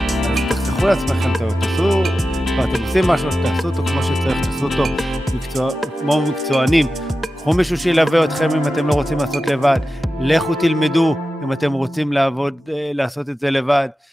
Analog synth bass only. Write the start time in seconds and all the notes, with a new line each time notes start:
Already playing: C2
0.51 C2
0.79 F1
1.07 F2
2.19 C2
3.03 F1
3.31 F2
4.29 F1
4.99 F1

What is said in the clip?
אז תחסכו לעצמכם תעשו, כבר אתם עושים משהו, תעשו אותו כמו שצריך, תעשו אותו מקצוע, כמו מקצוענים. קחו מישהו שילווה אתכם אם אתם לא רוצים לעשות לבד, לכו תלמדו אם אתם רוצים לעבוד, אה, לעשות את זה לבד,